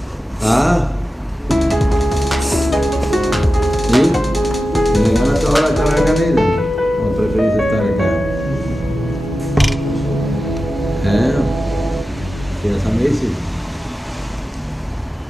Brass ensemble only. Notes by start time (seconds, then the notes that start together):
2.72 C#2 G#2 E3
5.97 B1 G#2 E3
7.99 C#2 G#2 E3